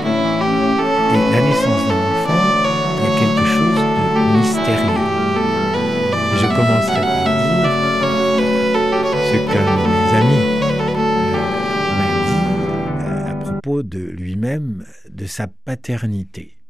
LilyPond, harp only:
\new Staff \with { instrumentName = "Harp" } { \clef bass \time 3/4 \key e \dorian \tempo 4 = 80 a,16 e16 cis'16 e16 a,16 e16 a,16 e16 cis'16 e16 a,16 e16 | d,16 a,16 d16 fis16 a16 fis16 a,16 e'16 d16 fis16 a16 fis16 | e,16 b,16 e16 g16 b16 g16 b,16 b16 e16 g16 b16 g16 | fis,16 cis16 a8 fis'16 cis'16 cis16 fis'16 a16 cis'16 fis'16 cis'16 |
d,16 a,16 d16 fis16 a16 fis16 a,16 fis'16 d16 fis16 a16 fis16 | e,16 b,16 d16 g16 b16 g16 b,16 e'16 d16 g16 b16 g16 | }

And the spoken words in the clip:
Et la naissance d'un enfant, il y a quelque chose de mystérieux. Et je commencerai par dire, par euh, ce qu'un de mes amis euh, m'a dit à propos de lui-même, de sa paternité.